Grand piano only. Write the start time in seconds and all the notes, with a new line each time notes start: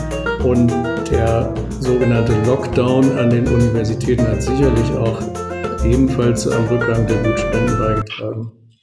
Already playing: D#3 D#4 D#5
0.25 G3 G4 A#4
0.39 G3 G4 A#4
0.54 E3 E4 E5
0.83 E3 E4 E5
1.12 G3 G4 A#4
1.42 E3 E4 E5
1.56 G3 G4 A#4
1.85 D3 D4 D5
2.00 F3 F4 G#4
2.29 D3 D4 D5
2.58 F3 F4 G#4
2.72 F3 F4 G#4
2.87 D3 D4 D5
3.16 D3 D4 D5
3.46 F3 F4 G4
3.74 D3 D4 D5
3.89 F3 F4 G4
4.18 D#3 D#4 D#5
4.33 G3 G4 A#4
4.62 D#3 D#4 D#5
4.92 G3 G4 A#4
5.07 G3 G4 A#4
5.21 F3 F4 F5
5.50 F3 F4 F5
5.79 A3 A4 C5
6.08 F3 F4 F5
6.22 A3 A4 C5
6.51 D3 D4 D5
6.65 F3 F4 G#4
6.95 D3 D4 D5
7.24 F3 F4 G4
7.39 F3 F4 G4
7.53 F3 F4 F5
7.82 F3 F4 F5